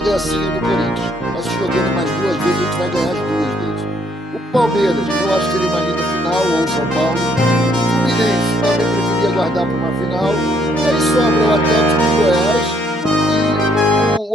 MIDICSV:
0, 0, Header, 1, 7, 480
1, 0, Start_track
1, 0, Tempo, 715137
1, 1126, Time_signature, 4, 2, 24, 8
1, 3524, Tempo, 707547
1, 9583, End_track
2, 0, Start_track
2, 0, Title_t, "Trumpet section"
2, 0, Program_c, 0, 61
2, 0, Note_on_c, 0, 75, 114
2, 159, Note_off_c, 0, 75, 0
2, 167, Note_on_c, 0, 75, 106
2, 392, Note_off_c, 0, 75, 0
2, 407, Note_on_c, 0, 70, 100
2, 631, Note_off_c, 0, 70, 0
2, 647, Note_on_c, 0, 70, 110
2, 719, Note_off_c, 0, 70, 0
2, 813, Note_on_c, 0, 72, 100
2, 883, Note_off_c, 0, 72, 0
2, 970, Note_on_c, 0, 70, 110
2, 1116, Note_off_c, 0, 70, 0
2, 1127, Note_on_c, 0, 72, 110
2, 1349, Note_off_c, 0, 72, 0
2, 1367, Note_on_c, 0, 68, 116
2, 1589, Note_off_c, 0, 68, 0
2, 1608, Note_on_c, 0, 68, 125
2, 1941, Note_off_c, 0, 68, 0
2, 1970, Note_on_c, 0, 72, 127
2, 2023, Note_off_c, 0, 72, 0
2, 2080, Note_on_c, 0, 68, 110
2, 2777, Note_off_c, 0, 68, 0
2, 3040, Note_on_c, 0, 70, 122
2, 3376, Note_off_c, 0, 70, 0
2, 3406, Note_on_c, 0, 74, 127
2, 3516, Note_off_c, 0, 74, 0
2, 3522, Note_on_c, 0, 75, 127
2, 3993, Note_off_c, 0, 75, 0
2, 4002, Note_on_c, 0, 75, 119
2, 4226, Note_off_c, 0, 75, 0
2, 4239, Note_on_c, 0, 70, 127
2, 4464, Note_off_c, 0, 70, 0
2, 4475, Note_on_c, 0, 70, 127
2, 4549, Note_off_c, 0, 70, 0
2, 4638, Note_on_c, 0, 72, 112
2, 4789, Note_off_c, 0, 72, 0
2, 4800, Note_on_c, 0, 70, 127
2, 4951, Note_off_c, 0, 70, 0
2, 4954, Note_on_c, 0, 72, 127
2, 5182, Note_off_c, 0, 72, 0
2, 5197, Note_on_c, 0, 70, 127
2, 5423, Note_off_c, 0, 70, 0
2, 5437, Note_on_c, 0, 70, 127
2, 5773, Note_off_c, 0, 70, 0
2, 5799, Note_on_c, 0, 74, 127
2, 5911, Note_off_c, 0, 74, 0
2, 5919, Note_on_c, 0, 70, 127
2, 6615, Note_off_c, 0, 70, 0
2, 6883, Note_on_c, 0, 70, 127
2, 7219, Note_off_c, 0, 70, 0
2, 7248, Note_on_c, 0, 74, 127
2, 7358, Note_off_c, 0, 74, 0
2, 7362, Note_on_c, 0, 75, 127
2, 7836, Note_off_c, 0, 75, 0
2, 7844, Note_on_c, 0, 75, 127
2, 8066, Note_off_c, 0, 75, 0
2, 8083, Note_on_c, 0, 70, 125
2, 8305, Note_off_c, 0, 70, 0
2, 8318, Note_on_c, 0, 70, 127
2, 8776, Note_off_c, 0, 70, 0
2, 8806, Note_on_c, 0, 75, 127
2, 9142, Note_off_c, 0, 75, 0
2, 9178, Note_on_c, 0, 79, 127
2, 9229, Note_off_c, 0, 79, 0
2, 9290, Note_on_c, 0, 80, 127
2, 9583, Note_off_c, 0, 80, 0
2, 9583, End_track
3, 0, Start_track
3, 0, Title_t, "French horn section"
3, 0, Program_c, 1, 60
3, 0, Note_on_c, 1, 63, 92
3, 163, Note_off_c, 1, 63, 0
3, 171, Note_on_c, 1, 63, 108
3, 393, Note_off_c, 1, 63, 0
3, 409, Note_on_c, 1, 58, 85
3, 632, Note_off_c, 1, 58, 0
3, 655, Note_on_c, 1, 58, 96
3, 725, Note_off_c, 1, 58, 0
3, 814, Note_on_c, 1, 60, 87
3, 884, Note_off_c, 1, 60, 0
3, 975, Note_on_c, 1, 58, 98
3, 1119, Note_off_c, 1, 58, 0
3, 1130, Note_on_c, 1, 60, 108
3, 1350, Note_off_c, 1, 60, 0
3, 1364, Note_on_c, 1, 56, 94
3, 1587, Note_off_c, 1, 56, 0
3, 1607, Note_on_c, 1, 56, 91
3, 1940, Note_off_c, 1, 56, 0
3, 1960, Note_on_c, 1, 60, 98
3, 2075, Note_on_c, 1, 56, 92
3, 2082, Note_off_c, 1, 60, 0
3, 2775, Note_off_c, 1, 56, 0
3, 3042, Note_on_c, 1, 58, 115
3, 3378, Note_off_c, 1, 58, 0
3, 3406, Note_on_c, 1, 62, 122
3, 3516, Note_off_c, 1, 62, 0
3, 3522, Note_on_c, 1, 63, 109
3, 3994, Note_off_c, 1, 63, 0
3, 4002, Note_on_c, 1, 63, 121
3, 4226, Note_off_c, 1, 63, 0
3, 4245, Note_on_c, 1, 58, 117
3, 4467, Note_off_c, 1, 58, 0
3, 4485, Note_on_c, 1, 58, 108
3, 4632, Note_off_c, 1, 58, 0
3, 4651, Note_on_c, 1, 60, 119
3, 4721, Note_off_c, 1, 60, 0
3, 4812, Note_on_c, 1, 58, 110
3, 4957, Note_off_c, 1, 58, 0
3, 4968, Note_on_c, 1, 60, 127
3, 5189, Note_off_c, 1, 60, 0
3, 5208, Note_on_c, 1, 58, 110
3, 5428, Note_off_c, 1, 58, 0
3, 5450, Note_on_c, 1, 58, 125
3, 5780, Note_off_c, 1, 58, 0
3, 5805, Note_on_c, 1, 62, 127
3, 5914, Note_off_c, 1, 62, 0
3, 5925, Note_on_c, 1, 58, 109
3, 6617, Note_off_c, 1, 58, 0
3, 6888, Note_on_c, 1, 58, 127
3, 7222, Note_off_c, 1, 58, 0
3, 7249, Note_on_c, 1, 62, 127
3, 7364, Note_on_c, 1, 63, 117
3, 7367, Note_off_c, 1, 62, 0
3, 7817, Note_off_c, 1, 63, 0
3, 7845, Note_on_c, 1, 63, 127
3, 8066, Note_off_c, 1, 63, 0
3, 8082, Note_on_c, 1, 58, 120
3, 8305, Note_off_c, 1, 58, 0
3, 8317, Note_on_c, 1, 58, 127
3, 8775, Note_off_c, 1, 58, 0
3, 8802, Note_on_c, 1, 63, 127
3, 9163, Note_on_c, 1, 67, 127
3, 9165, Note_off_c, 1, 63, 0
3, 9276, Note_off_c, 1, 67, 0
3, 9283, Note_on_c, 1, 68, 126
3, 9583, Note_off_c, 1, 68, 0
3, 9583, End_track
4, 0, Start_track
4, 0, Title_t, "Pipe organ"
4, 0, Program_c, 2, 19
4, 0, Note_on_c, 2, 51, 68
4, 0, Note_on_c, 2, 58, 65
4, 0, Note_on_c, 2, 65, 76
4, 0, Note_on_c, 2, 70, 60
4, 1097, Note_off_c, 2, 58, 0
4, 1097, Note_off_c, 2, 65, 0
4, 1098, Note_off_c, 2, 70, 0
4, 1131, Note_on_c, 2, 60, 70
4, 1132, Note_on_c, 2, 63, 70
4, 1132, Note_on_c, 2, 68, 71
4, 3019, Note_off_c, 2, 51, 0
4, 3050, Note_off_c, 2, 60, 0
4, 3050, Note_off_c, 2, 68, 0
4, 3050, Note_on_c, 2, 70, 80
4, 3052, Note_on_c, 2, 53, 83
4, 3054, Note_on_c, 2, 58, 76
4, 4950, Note_on_c, 2, 60, 83
4, 4966, Note_off_c, 2, 63, 0
4, 6868, Note_off_c, 2, 58, 0
4, 6870, Note_off_c, 2, 53, 0
4, 6874, Note_off_c, 2, 70, 0
4, 6876, Note_off_c, 2, 60, 0
4, 6881, Note_on_c, 2, 58, 94
4, 6883, Note_on_c, 2, 53, 95
4, 6883, Note_on_c, 2, 63, 103
4, 6887, Note_on_c, 2, 70, 94
4, 8777, Note_off_c, 2, 58, 0
4, 8778, Note_off_c, 2, 53, 0
4, 8780, Note_off_c, 2, 70, 0
4, 8799, Note_on_c, 2, 51, 94
4, 8801, Note_on_c, 2, 56, 84
4, 8804, Note_on_c, 2, 72, 85
4, 9583, Note_off_c, 2, 51, 0
4, 9583, Note_off_c, 2, 56, 0
4, 9583, Note_off_c, 2, 63, 0
4, 9583, Note_off_c, 2, 72, 0
4, 9583, End_track
5, 0, Start_track
5, 0, Title_t, "Trombone section"
5, 0, Program_c, 3, 61
5, 0, Note_on_c, 3, 51, 87
5, 139, Note_off_c, 3, 51, 0
5, 166, Note_on_c, 3, 51, 97
5, 391, Note_off_c, 3, 51, 0
5, 408, Note_on_c, 3, 46, 117
5, 631, Note_off_c, 3, 46, 0
5, 646, Note_on_c, 3, 46, 98
5, 795, Note_off_c, 3, 46, 0
5, 800, Note_on_c, 3, 48, 93
5, 952, Note_off_c, 3, 48, 0
5, 959, Note_on_c, 3, 46, 100
5, 1111, Note_off_c, 3, 46, 0
5, 1115, Note_on_c, 3, 48, 118
5, 1343, Note_off_c, 3, 48, 0
5, 1353, Note_on_c, 3, 44, 120
5, 1583, Note_off_c, 3, 44, 0
5, 1591, Note_on_c, 3, 44, 113
5, 1932, Note_off_c, 3, 44, 0
5, 1955, Note_on_c, 3, 48, 97
5, 2071, Note_off_c, 3, 48, 0
5, 2080, Note_on_c, 3, 44, 106
5, 2778, Note_off_c, 3, 44, 0
5, 3046, Note_on_c, 3, 58, 107
5, 3049, Note_on_c, 3, 53, 91
5, 3497, Note_off_c, 3, 58, 0
5, 3498, Note_off_c, 3, 53, 0
5, 3522, Note_on_c, 3, 53, 102
5, 3523, Note_on_c, 3, 58, 98
5, 3975, Note_off_c, 3, 53, 0
5, 3976, Note_off_c, 3, 58, 0
5, 4003, Note_on_c, 3, 58, 109
5, 4005, Note_on_c, 3, 53, 88
5, 4456, Note_off_c, 3, 58, 0
5, 4457, Note_off_c, 3, 53, 0
5, 4479, Note_on_c, 3, 58, 104
5, 4482, Note_on_c, 3, 53, 104
5, 4934, Note_off_c, 3, 58, 0
5, 4935, Note_off_c, 3, 53, 0
5, 4959, Note_on_c, 3, 53, 108
5, 4959, Note_on_c, 3, 60, 109
5, 5414, Note_off_c, 3, 53, 0
5, 5414, Note_off_c, 3, 60, 0
5, 5436, Note_on_c, 3, 53, 107
5, 5437, Note_on_c, 3, 60, 122
5, 5890, Note_off_c, 3, 53, 0
5, 5890, Note_off_c, 3, 60, 0
5, 5916, Note_on_c, 3, 53, 100
5, 5917, Note_on_c, 3, 60, 108
5, 6853, Note_off_c, 3, 53, 0
5, 6854, Note_off_c, 3, 60, 0
5, 6881, Note_on_c, 3, 58, 127
5, 6882, Note_on_c, 3, 53, 127
5, 8692, Note_off_c, 3, 53, 0
5, 8692, Note_off_c, 3, 58, 0
5, 8807, Note_on_c, 3, 51, 115
5, 8810, Note_on_c, 3, 60, 125
5, 9583, Note_off_c, 3, 51, 0
5, 9583, Note_off_c, 3, 60, 0
5, 9583, End_track
6, 0, Start_track
6, 0, Title_t, "Timpani"
6, 0, Program_c, 4, 47
6, 3045, Note_on_c, 4, 51, 117
6, 3736, Note_off_c, 4, 51, 0
6, 4962, Note_on_c, 4, 46, 117
6, 5654, Note_off_c, 4, 46, 0
6, 6884, Note_on_c, 4, 51, 114
6, 7579, Note_off_c, 4, 51, 0
6, 9583, End_track
7, 0, Start_track
7, 0, Title_t, "Tuba"
7, 0, Program_c, 5, 58
7, 0, Note_on_c, 5, 39, 93
7, 139, Note_off_c, 5, 39, 0
7, 163, Note_on_c, 5, 39, 104
7, 389, Note_off_c, 5, 39, 0
7, 406, Note_on_c, 5, 34, 104
7, 630, Note_off_c, 5, 34, 0
7, 648, Note_on_c, 5, 34, 103
7, 720, Note_off_c, 5, 34, 0
7, 805, Note_on_c, 5, 36, 105
7, 877, Note_off_c, 5, 36, 0
7, 966, Note_on_c, 5, 34, 96
7, 1114, Note_off_c, 5, 34, 0
7, 1125, Note_on_c, 5, 36, 115
7, 1368, Note_on_c, 5, 32, 94
7, 1378, Note_off_c, 5, 36, 0
7, 1601, Note_off_c, 5, 32, 0
7, 1605, Note_on_c, 5, 32, 108
7, 1939, Note_off_c, 5, 32, 0
7, 1966, Note_on_c, 5, 36, 112
7, 2077, Note_off_c, 5, 36, 0
7, 2091, Note_on_c, 5, 32, 97
7, 2783, Note_off_c, 5, 32, 0
7, 3048, Note_on_c, 5, 39, 103
7, 4456, Note_off_c, 5, 39, 0
7, 4485, Note_on_c, 5, 36, 103
7, 4961, Note_on_c, 5, 34, 120
7, 4972, Note_off_c, 5, 36, 0
7, 6402, Note_on_c, 5, 36, 114
7, 6412, Note_off_c, 5, 34, 0
7, 6878, Note_off_c, 5, 36, 0
7, 6882, Note_on_c, 5, 39, 127
7, 8690, Note_off_c, 5, 39, 0
7, 8805, Note_on_c, 5, 32, 127
7, 9583, Note_off_c, 5, 32, 0
7, 9583, End_track
0, 0, End_of_file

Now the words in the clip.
gracinha do Corinthians. Que jogando mais duas vezes, a gente vai ganhar as duas deles. O Palmeiras, eu acho que seria uma linda final, ou São Paulo. Fluminense, também preferia guardar para uma final. E aí sobra o Atlético e o Goiás e o,